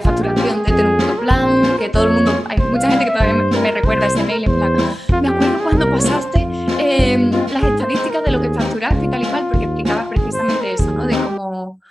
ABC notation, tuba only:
X:1
M:2/4
L:1/8
Q:1/4=95
K:Fm
V:1 name="Tuba" clef=bass
B,,,2 F,,2 | B,,,2 F,,2 | C,,2 G,,2 | C,,2 =E,,2 |
F,,2 C,,2 | F,,2 G,,2 | [K:Ab] A,, z E,,2 | D,, z E,,2 |
A,,, z E,,2 |]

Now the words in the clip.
facturación de tener un puto plan, que todo el mundo, hay mucha gente que todavía me, recuerda ese mail en plan, me acuerdo cuando pasaste em, las estadísticas de lo que facturaste y tal y cual, porque explicaba precisamente eso, ¿no? De cómo,